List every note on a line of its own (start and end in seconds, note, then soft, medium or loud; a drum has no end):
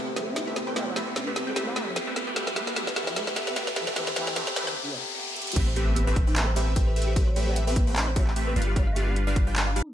0.00 0.54 C3 medium
0.00 2.13 C3 medium
0.00 3.92 G3 medium
0.00 0.56 A3 medium
0.00 0.57 B3 medium
0.00 3.92 B3 medium
0.00 2.13 E4 medium
0.00 0.58 G4 medium
0.00 2.13 A4 medium
0.00 riser medium
0.07 0.09 C5 medium
0.16 0.45 A3 medium
0.16 0.45 C4 medium
0.16 0.20 G4 medium
0.16 0.45 G4 medium
0.16 0.45 B4 medium
0.16 0.45 E5 medium
0.16 snare medium
0.16 closed hi-hat medium
0.27 0.29 G4 medium
0.36 0.40 G4 medium
0.36 snare medium
0.36 closed hi-hat medium
0.47 0.65 A3 medium
0.47 0.65 C4 medium
0.47 0.65 G4 medium
0.47 0.50 B4 medium
0.47 0.65 B4 medium
0.47 0.65 E5 medium
0.54 0.73 C3 medium
0.54 0.74 A3 medium
0.54 0.75 B3 medium
0.54 0.62 B4 medium
0.54 snare medium
0.54 closed hi-hat medium
0.58 0.76 G4 medium
0.67 0.74 A3 medium
0.67 0.74 C4 medium
0.67 0.74 G4 medium
0.67 0.74 B4 medium
0.67 0.69 C5 medium
0.67 0.74 G5 medium
0.74 1.33 C3 medium
0.74 1.34 A3 medium
0.74 0.88 A3 medium
0.74 1.34 B3 medium
0.74 0.88 C4 medium
0.74 0.79 G4 medium
0.74 0.88 G4 medium
0.74 0.88 B4 medium
0.74 0.88 E5 medium
0.74 snare medium
0.74 closed hi-hat medium
0.78 1.35 G4 medium
0.87 0.89 C5 loud
0.96 1.25 A3 medium
0.96 1.25 C4 medium
0.96 1.00 G4 loud
0.96 1.25 G4 medium
0.96 1.25 B4 medium
0.96 1.25 E5 medium
0.96 snare medium
0.96 closed hi-hat medium
1.07 1.09 G4 medium
1.16 1.20 G4 medium
1.16 snare medium
1.16 closed hi-hat medium
1.27 1.45 A3 medium
1.27 1.45 C4 medium
1.27 1.45 G4 medium
1.27 1.30 B4 loud
1.27 1.45 B4 medium
1.27 1.45 E5 medium
1.34 1.53 C3 medium
1.34 1.54 A3 medium
1.34 1.55 B3 medium
1.34 1.42 B4 medium
1.34 snare medium
1.34 closed hi-hat medium
1.38 1.56 G4 medium
1.47 1.54 A3 medium
1.47 1.54 C4 medium
1.47 1.54 G4 medium
1.47 1.54 B4 medium
1.47 1.49 C5 medium
1.47 1.54 G5 medium
1.54 2.13 C3 medium
1.54 2.14 A3 medium
1.54 1.68 A3 medium
1.54 2.14 B3 medium
1.54 1.68 C4 medium
1.54 1.59 G4 medium
1.54 1.68 G4 medium
1.54 1.68 B4 medium
1.54 1.68 E5 medium
1.54 snare medium
1.54 closed hi-hat medium
1.58 2.15 G4 medium
1.67 1.69 C5 medium
1.76 2.04 A3 medium
1.76 2.04 C4 medium
1.76 1.80 G4 loud
1.76 2.05 G4 medium
1.76 2.05 B4 medium
1.76 2.05 E5 loud
1.76 snare medium
1.76 closed hi-hat medium
1.87 1.89 G4 medium
1.96 2.00 G4 medium
1.96 snare medium
1.96 closed hi-hat medium
2.07 2.25 A3 medium
2.07 2.25 C4 medium
2.07 2.25 G4 medium
2.07 2.10 B4 loud
2.07 2.25 B4 medium
2.07 2.25 E5 medium
2.14 2.33 B2 medium
2.14 4.74 D3 medium
2.14 2.34 A3 medium
2.14 2.35 B3 medium
2.14 3.94 F4 medium
2.14 3.94 B4 medium
2.14 2.22 B4 medium
2.14 snare medium
2.14 closed hi-hat medium
2.18 2.36 G4 medium
2.27 2.34 A3 medium
2.27 2.34 B3 medium
2.27 2.34 G4 medium
2.27 2.34 B4 medium
2.27 2.29 B4 medium
2.27 2.34 G5 loud
2.34 2.73 B2 medium
2.34 2.74 A3 medium
2.34 2.48 A3 medium
2.34 2.48 B3 medium
2.34 2.75 B3 medium
2.34 2.39 G4 medium
2.34 2.48 G4 medium
2.34 2.48 B4 medium
2.34 2.48 E5 medium
2.34 snare medium
2.34 closed hi-hat medium
2.38 2.76 G4 loud
2.47 2.49 B4 medium
2.47 snare medium
2.56 2.75 A3 medium
2.56 2.75 B3 medium
2.56 2.75 G4 medium
2.56 2.60 G4 loud
2.56 2.75 B4 medium
2.56 2.75 E5 loud
2.56 snare medium
2.56 closed hi-hat medium
2.67 2.69 G4 medium
2.67 snare medium
2.74 3.13 B2 medium
2.74 3.14 A3 medium
2.74 2.88 A3 medium
2.74 2.88 B3 medium
2.74 3.15 B3 medium
2.74 2.88 G4 medium
2.74 2.79 G4 medium
2.74 2.88 B4 medium
2.74 2.88 E5 loud
2.74 snare medium
2.74 closed hi-hat medium
2.78 3.16 G4 loud
2.87 2.89 B4 loud
2.87 snare medium
2.96 3.15 A3 medium
2.96 3.15 B3 medium
2.96 3.15 G4 medium
2.96 3.00 G4 loud
2.96 3.15 B4 medium
2.96 3.15 E5 medium
2.96 snare loud
2.96 closed hi-hat medium
3.07 3.09 G4 medium
3.07 snare medium
3.14 3.53 B2 medium
3.14 3.54 A3 medium
3.14 3.28 A3 medium
3.14 3.28 B3 medium
3.14 3.55 B3 medium
3.14 3.19 G4 medium
3.14 3.28 G4 medium
3.14 3.28 B4 medium
3.14 3.28 E5 medium
3.14 snare loud
3.14 closed hi-hat medium
3.18 3.56 G4 loud
3.27 3.29 B4 loud
3.27 snare medium
3.36 3.55 A3 medium
3.36 3.55 B3 medium
3.36 3.40 G4 loud
3.36 3.55 G4 medium
3.36 3.55 B4 medium
3.36 3.55 E5 medium
3.36 snare loud
3.36 closed hi-hat medium
3.47 3.49 G4 medium
3.47 snare medium
3.54 3.94 B2 loud
3.54 3.94 A3 medium
3.54 3.68 A3 medium
3.54 3.68 B3 medium
3.54 3.95 B3 medium
3.54 3.59 G4 medium
3.54 3.68 G4 medium
3.54 3.68 B4 medium
3.54 3.68 E5 medium
3.54 snare loud
3.54 closed hi-hat medium
3.58 3.96 G4 loud
3.67 3.69 B4 loud
3.67 snare medium
3.76 3.95 A3 medium
3.76 3.95 B3 medium
3.76 3.80 G4 loud
3.76 3.95 G4 medium
3.76 3.95 B4 medium
3.76 3.95 E5 loud
3.76 snare medium
3.76 closed hi-hat medium
3.87 3.89 G4 medium
3.87 snare medium
3.94 4.13 C3 medium
3.94 4.14 A3 medium
3.94 4.08 A3 medium
3.94 4.15 B3 medium
3.94 4.08 C4 medium
3.94 3.99 G4 medium
3.94 4.08 G4 medium
3.94 4.16 G4 loud
3.94 4.08 B4 medium
3.94 4.08 E5 medium
3.94 snare loud
3.94 closed hi-hat medium
4.07 4.09 C5 loud
4.07 snare loud
4.14 4.33 C3 loud
4.14 4.34 A3 medium
4.14 4.28 A3 medium
4.14 4.35 B3 medium
4.14 4.28 C4 medium
4.14 4.19 G4 medium
4.14 4.28 G4 medium
4.14 4.28 B4 medium
4.14 4.28 E5 medium
4.14 snare loud
4.14 closed hi-hat medium
4.18 4.36 G4 loud
4.27 4.29 C5 loud
4.27 snare medium
4.34 4.53 C3 medium
4.34 4.54 A3 medium
4.34 4.48 A3 medium
4.34 4.55 B3 medium
4.34 4.48 C4 medium
4.34 4.39 G4 medium
4.34 4.48 G4 medium
4.34 4.48 B4 medium
4.34 4.48 E5 loud
4.34 snare loud
4.34 closed hi-hat medium
4.38 4.56 G4 loud
4.47 4.49 C5 loud
4.47 snare loud
4.54 4.73 C3 loud
4.54 4.74 A3 medium
4.54 4.68 A3 medium
4.54 4.75 B3 medium
4.54 4.68 C4 medium
4.54 4.59 G4 medium
4.54 4.68 G4 medium
4.54 4.76 G4 loud
4.54 4.68 B4 medium
4.54 4.68 E5 medium
4.54 snare loud
4.54 closed hi-hat medium
4.67 4.69 C5 loud
4.67 snare loud
4.74 4.93 C3 loud
4.74 4.94 A3 medium
4.74 4.95 B3 medium
4.78 4.96 G4 loud
4.94 5.13 C3 medium
4.94 5.14 A3 medium
4.94 5.15 B3 medium
4.98 5.16 G4 loud
5.14 5.33 C3 loud
5.14 5.34 A3 medium
5.14 5.35 B3 medium
5.14 5.36 G4 loud
5.34 5.54 C3 loud
5.34 5.55 A3 medium
5.34 5.55 B3 medium
5.34 closed hi-hat medium
5.38 5.56 G4 loud
5.38 closed hi-hat medium
5.47 closed hi-hat medium
5.52 closed hi-hat medium
5.56 8.54 A1 medium
5.56 5.68 A3 medium
5.56 5.68 C4 medium
5.56 5.59 G4 medium
5.56 5.68 G4 medium
5.56 5.68 B4 medium
5.56 5.68 E5 medium
5.56 kick loud
5.56 closed hi-hat medium
5.56 crash loud
5.56 sub drop medium
5.67 5.69 C5 loud
5.76 6.05 A3 medium
5.76 6.05 C4 medium
5.76 5.80 G4 loud
5.76 6.05 G4 medium
5.76 6.05 B4 medium
5.76 6.05 E5 medium
5.76 closed hi-hat medium
5.87 5.89 G4 medium
5.96 6.00 G4 medium
5.96 closed hi-hat medium
6.07 6.25 A3 medium
6.07 6.25 C4 medium
6.07 6.25 G4 medium
6.07 6.11 B4 loud
6.07 6.25 B4 medium
6.07 6.25 E5 medium
6.16 6.22 B4 medium
6.16 kick loud
6.16 closed hi-hat medium
6.27 6.34 A3 medium
6.27 6.34 C4 medium
6.27 6.34 G4 medium
6.27 6.34 B4 medium
6.27 6.29 C5 medium
6.27 6.34 G5 loud
6.36 6.48 A3 medium
6.36 6.48 C4 medium
6.36 6.48 G4 medium
6.36 6.39 B4 medium
6.36 6.48 B4 medium
6.36 6.48 E5 medium
6.36 clap loud
6.36 closed hi-hat medium
6.47 6.49 C5 loud
6.56 6.73 A3 medium
6.56 6.73 C4 medium
6.56 6.60 G4 loud
6.56 6.73 G4 medium
6.56 6.73 B4 medium
6.56 6.73 E5 loud
6.56 closed hi-hat medium
6.67 6.69 G4 medium
6.76 6.94 A3 medium
6.76 6.94 C4 medium
6.76 6.94 G4 medium
6.76 6.94 B4 medium
6.76 6.94 E5 loud
6.76 6.80 G5 loud
6.76 kick loud
6.76 closed hi-hat medium
6.87 6.91 B4 loud
6.96 7.14 A3 medium
6.96 7.14 C4 medium
6.96 7.14 G4 medium
6.96 7.02 B4 medium
6.96 7.14 B4 medium
6.96 7.14 E5 medium
6.96 closed hi-hat soft
7.02 closed hi-hat medium
7.07 7.11 G4 loud
7.16 7.28 A3 medium
7.16 7.28 C4 medium
7.16 7.28 B4 medium
7.16 7.28 E5 medium
7.16 kick loud
7.16 closed hi-hat medium
7.27 7.29 C5 loud
7.36 7.65 A3 medium
7.36 7.65 C4 medium
7.36 7.40 G4 loud
7.36 7.65 G4 medium
7.36 7.65 B4 medium
7.36 7.65 E5 loud
7.36 closed hi-hat medium
7.47 7.49 G4 medium
7.56 7.60 G4 medium
7.56 closed hi-hat medium
7.67 7.85 A3 medium
7.67 7.85 C4 medium
7.67 7.85 G4 medium
7.67 7.71 B4 loud
7.67 7.85 B4 medium
7.67 7.85 E5 medium
7.76 7.82 B4 medium
7.76 kick loud
7.76 closed hi-hat medium
7.87 7.94 A3 medium
7.87 7.94 C4 medium
7.87 7.94 G4 medium
7.87 7.94 B4 medium
7.87 7.89 C5 medium
7.87 7.94 G5 medium
7.96 8.08 A3 medium
7.96 8.08 C4 medium
7.96 8.08 G4 medium
7.96 7.99 B4 medium
7.96 8.08 B4 medium
7.96 8.08 E5 medium
7.96 clap loud
7.96 closed hi-hat medium
8.07 8.09 C5 loud
8.16 8.33 A3 medium
8.16 8.33 C4 medium
8.16 8.20 G4 loud
8.16 8.33 G4 medium
8.16 8.33 B4 medium
8.16 8.33 E5 loud
8.16 kick loud
8.16 closed hi-hat medium
8.27 8.29 G4 medium
8.27 clap soft
8.36 8.54 A3 medium
8.36 8.54 C4 medium
8.36 8.54 G4 medium
8.36 8.54 B4 medium
8.36 8.54 E5 loud
8.36 8.40 G5 loud
8.36 closed hi-hat medium
8.47 8.51 B4 loud
8.56 9.83 G1 medium
8.56 8.74 G3 medium
8.56 8.74 D4 medium
8.56 8.74 F4 medium
8.56 8.74 B4 medium
8.56 8.62 D5 medium
8.56 8.74 F5 medium
8.56 closed hi-hat soft
8.62 closed hi-hat medium
8.67 8.70 G4 loud
8.76 8.88 G3 medium
8.76 8.88 D4 medium
8.76 8.88 F4 medium
8.76 8.79 G4 medium
8.76 8.88 B4 medium
8.76 8.88 F5 medium
8.76 kick loud
8.76 closed hi-hat medium
8.87 8.89 F5 loud
8.96 9.24 G3 medium
8.96 9.25 D4 medium
8.96 9.25 F4 medium
8.96 9.00 G4 loud
8.96 9.25 B4 medium
8.96 9.25 F5 medium
8.96 closed hi-hat medium
9.07 9.09 G4 medium
9.16 9.20 G4 medium
9.16 closed hi-hat medium
9.27 9.45 G3 medium
9.27 9.45 D4 medium
9.27 9.45 F4 medium
9.27 9.45 B4 medium
9.27 9.30 D5 loud
9.27 9.44 F5 medium
9.36 kick loud
9.36 closed hi-hat medium
9.47 9.54 G3 medium
9.47 9.54 D4 medium
9.47 9.54 F4 medium
9.47 9.54 B4 medium
9.47 9.49 F5 medium
9.47 9.54 G5 loud
9.56 9.68 G3 medium
9.56 9.68 D4 medium
9.56 9.68 F4 medium
9.56 9.68 B4 medium
9.56 9.59 D5 medium
9.56 9.68 F5 medium
9.56 clap loud
9.56 closed hi-hat medium
9.67 9.69 F5 medium
9.76 9.83 G3 loud
9.76 9.83 D4 medium
9.76 9.83 F4 medium
9.76 9.80 G4 loud
9.76 9.83 B4 medium
9.76 9.83 F5 loud
9.76 closed hi-hat medium